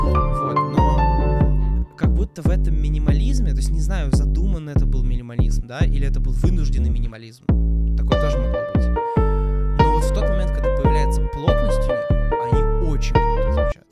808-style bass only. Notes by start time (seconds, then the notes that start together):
0.04 D2
0.20 D1
0.78 A1
1.41 G1
1.72 A#1
2.03 A#1
2.45 G1
3.08 G1
4.13 G1
4.34 A1
4.44 G1
4.76 D1
5.39 D1
5.81 D1
6.44 D1
6.75 D2
6.91 D1
7.49 A1
8.12 G1
8.43 A#1
8.75 A#1
9.17 G1
9.80 G1
10.85 G1
11.06 A1
11.16 G1
11.48 D1
12.10 D1
12.52 D1
13.15 D1
13.47 D2
13.63 D1